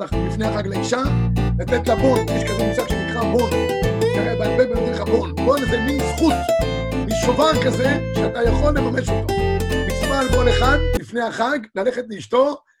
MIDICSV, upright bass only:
0, 0, Header, 1, 2, 480
1, 0, Start_track
1, 0, Key_signature, 0, "minor"
1, 0, Tempo, 308801
1, 185, Time_signature, 3, 2, 24, 8
1, 17053, End_track
2, 0, Start_track
2, 0, Title_t, "Upright bass"
2, 0, Program_c, 0, 32
2, 177, Note_on_c, 0, 33, 74
2, 1333, Note_off_c, 0, 33, 0
2, 1629, Note_on_c, 0, 34, 82
2, 2395, Note_off_c, 0, 34, 0
2, 2590, Note_on_c, 0, 40, 67
2, 2972, Note_off_c, 0, 40, 0
2, 3070, Note_on_c, 0, 33, 76
2, 4218, Note_off_c, 0, 33, 0
2, 4502, Note_on_c, 0, 40, 74
2, 5651, Note_off_c, 0, 40, 0
2, 5937, Note_on_c, 0, 33, 82
2, 7088, Note_off_c, 0, 33, 0
2, 7366, Note_on_c, 0, 40, 68
2, 8521, Note_off_c, 0, 40, 0
2, 8803, Note_on_c, 0, 38, 82
2, 9960, Note_off_c, 0, 38, 0
2, 10244, Note_on_c, 0, 33, 73
2, 11403, Note_off_c, 0, 33, 0
2, 11694, Note_on_c, 0, 33, 78
2, 12850, Note_off_c, 0, 33, 0
2, 13131, Note_on_c, 0, 28, 73
2, 13520, Note_off_c, 0, 28, 0
2, 13615, Note_on_c, 0, 33, 69
2, 14026, Note_off_c, 0, 33, 0
2, 14093, Note_on_c, 0, 31, 68
2, 14506, Note_off_c, 0, 31, 0
2, 14570, Note_on_c, 0, 29, 78
2, 15730, Note_off_c, 0, 29, 0
2, 16001, Note_on_c, 0, 28, 80
2, 17053, Note_off_c, 0, 28, 0
2, 17053, End_track
0, 0, End_of_file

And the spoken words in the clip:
לפני החג לאישה, לתת לה בון, יש כזה מושג שנקרא בון. כרגע בענבי בנותנים לך בון. בון זה מין זכות, מין שובר כזה, שאתה יכול לממש אותו. מצווה על כל אחד, לפני החג, ללכת לאשתו,